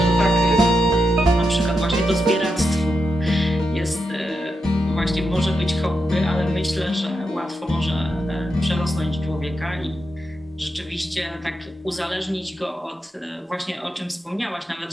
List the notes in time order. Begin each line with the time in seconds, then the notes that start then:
Already playing: A#1 A#2 D3 F3 A#3 D4 A#4 A#5
0.26 D5
0.51 A4
0.57 A#1 F3 A#3 D4 F4 A#4, snare
0.90 A#1 F3 A#3 D4 G4 A#4
1.18 D#5
1.25 F4 D5, kick, snare
1.42 snare
1.59 snare
1.76 snare
1.90 F3 A#3 D4 G4 A#4 D5, snare
2.10 snare
2.25 F3 A#3 D4 A#4, snare
2.43 snare
2.58 D#2 D#3 G3 A#3 D#4 A#4
3.26 D#3 G3 A#3 D#4 A#4
3.59 A#3 D#4 A#4
3.93 G3 A#3 D#4 A#4
4.28 A#3 D#4 A#4
4.63 D#2 D#3 G3 A#3 D#4 A#4
5.00 A#1
5.35 D#2 D#3 G3 A#3 D#4 A#4
6.09 D#3 G3 A#3 D#4 A#4
6.47 A#3 D#4 A#4
6.86 G3 A#3 D#4 A#4
7.27 A#3 D#4 A#4
7.67 D#2 D#3 G3 A#3 D#4 A#4
8.10 A#1
8.50 D#2 D#3 G3
8.57 A#3 D#4
8.62 G4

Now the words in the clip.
że tak, no, na przykład właśnie to zbieractwo jest właśnie może być hobby, ale myślę, że łatwo może przerosnąć człowieka i rzeczywiście tak uzależnić go od właśnie o czym wspomniałaś, nawet